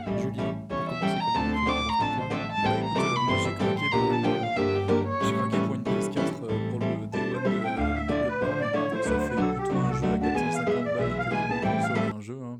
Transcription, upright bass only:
0.06 0.57 A1 medium
0.70 1.22 E2 medium
1.34 1.86 D2 medium
1.99 2.50 A1 medium
2.63 2.89 A1 medium
2.95 3.23 F1 medium
3.28 3.55 G1 medium
3.59 3.87 A1 medium
3.93 4.44 A#1 medium
4.56 5.08 G2 medium
5.21 5.72 A1 medium
5.85 6.37 E1 medium
6.49 7.01 A1 medium
7.13 7.65 E1 medium
7.77 8.29 D2 medium
8.41 8.93 A1 medium
9.06 9.32 D2 medium
9.38 9.66 B1 medium
9.70 9.98 C2 medium
10.02 10.30 D2 medium
10.34 10.86 E2 medium
10.98 11.50 B1 medium
11.63 12.12 A1 medium

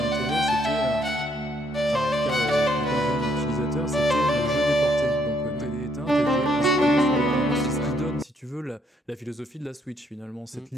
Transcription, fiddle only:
0.00 0.13 D5 medium
0.12 0.29 F#5 medium
0.30 0.50 G5 medium
0.48 0.67 A5 medium
0.65 1.03 E5 medium
1.03 1.20 F#5 medium
1.75 1.96 D5 medium
1.95 2.14 C5 medium
2.12 2.30 D5 medium
2.30 2.47 F#5 medium
2.50 2.68 D5 medium
2.66 2.84 C5 medium
2.85 3.18 B4 medium
3.21 3.37 B4 medium
3.93 4.12 D5 medium
4.11 4.30 C5 medium
4.28 4.46 D5 medium
4.47 5.15 D5 medium
6.07 6.24 D4 medium
6.26 6.43 C4 medium
6.45 6.61 D4 medium
6.62 6.79 F#4 medium
6.80 6.99 D4 medium
6.98 7.16 C4 medium
7.15 7.50 B3 medium
7.51 7.59 B3 medium

